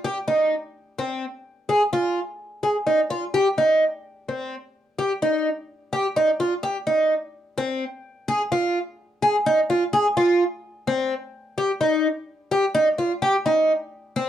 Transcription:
0.05 G4
0.28 D#4
0.99 C4
1.69 G#4
1.93 F4
2.63 G#4
2.87 D#4
3.10 F4
3.34 G4
3.58 D#4
4.29 C4
4.99 G4
5.22 D#4
5.93 G4
6.16 D#4
6.40 F4
6.63 G4
6.87 D#4
7.58 C4
8.28 G#4
8.52 F4
9.22 G#4
9.46 D#4
9.70 F4
9.93 G#4
10.17 F4
10.87 C4
11.58 G4
11.81 D#4
12.52 G4
12.75 D#4
12.98 F4
13.22 G4
13.45 D#4
14.16 C4

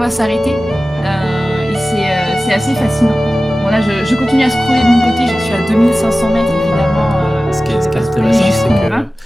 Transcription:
Already playing: A1 E2 A3 A4 C#5
0.17 A3 C#5
0.44 E2
0.70 D2 D5
0.98 A2
1.22 A3 E5
1.49 A4
1.74 D5 F#5
1.99 A4
2.27 A3
2.52 A2
2.76 D2 D5
3.03 A3
3.26 A2
3.50 A4
3.75 D5 E5
4.00 A4
4.26 A3 F#5
4.52 A2
4.77 E2
5.03 E3
5.28 A3 E5
5.51 G4
5.74 A4 C#5
6.00 G4
6.23 A3
6.49 E3
6.72 D2
6.97 A2
7.21 A3
7.47 F#4
7.72 A4
7.96 F#4
8.21 A3 C#5
8.44 A2
8.68 F#1 D5

